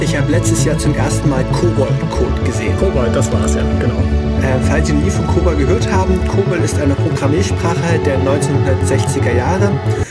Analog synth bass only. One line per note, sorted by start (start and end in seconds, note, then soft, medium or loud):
0.07 0.11 E3 medium
0.20 0.28 C#3 loud
0.33 0.41 A2 medium
0.46 0.54 A2 medium
0.59 0.67 C#3 medium
0.72 0.76 E3 medium
0.85 0.93 C#3 loud
0.98 1.06 A2 medium
1.11 1.19 A2 medium
1.24 1.32 C#3 medium
1.37 1.42 E3 medium
1.50 1.58 C#3 loud
1.63 1.71 A2 medium
1.76 1.84 A2 medium
1.89 1.97 C#3 medium
2.02 2.07 E3 medium
2.15 2.23 D2 medium
2.28 2.36 D2 medium
2.41 2.49 F#2 medium
2.54 2.59 A2 medium
2.67 2.75 F#2 loud
2.80 2.88 D2 medium
2.94 3.01 D2 medium
3.07 3.15 F#2 medium
3.20 3.24 A2 medium
3.33 3.41 F#2 loud
3.46 3.54 D2 medium
3.59 3.67 D2 medium
3.72 3.80 F#2 medium
3.85 3.90 A2 medium
3.98 4.06 F#2 loud
4.11 4.19 D2 medium
4.24 4.32 D2 medium
4.37 4.45 F#2 medium
4.50 4.55 A2 medium
4.63 4.71 F#2 loud
4.76 4.84 D2 medium
4.89 4.97 D2 medium
5.02 5.10 F#2 medium
5.15 5.20 A2 medium
5.28 5.36 F#2 loud
5.41 5.49 D2 medium
5.54 5.62 D2 medium
5.67 5.75 F#2 medium
5.80 5.85 A2 medium
5.94 6.01 F#2 loud
6.07 6.14 D2 medium
6.20 6.28 D2 medium
6.33 6.41 A2 medium
6.46 6.51 C#3 medium
6.59 6.67 A2 loud
6.72 6.80 F#2 medium
6.85 6.93 F#2 medium
6.98 7.06 A2 medium
7.11 7.16 C#3 medium
7.24 7.32 A2 loud
7.37 7.45 F#2 medium
7.50 7.58 F#2 medium
7.63 7.71 A2 medium
7.76 7.81 C#3 medium
7.89 7.97 A2 loud
8.02 8.10 F#2 medium
8.15 8.23 F#2 medium
8.29 8.36 A2 medium
8.41 8.46 C#3 medium
8.55 8.62 A2 loud
8.67 8.75 F#2 medium
8.81 8.88 F#2 medium
8.93 9.01 A2 medium
9.07 9.11 C#3 medium
9.20 9.28 A2 loud
9.32 9.40 F#2 medium
9.46 9.54 F#2 medium
9.59 9.67 A2 medium
9.72 9.77 C#3 medium
9.85 9.93 A2 loud
9.98 10.03 F#2 medium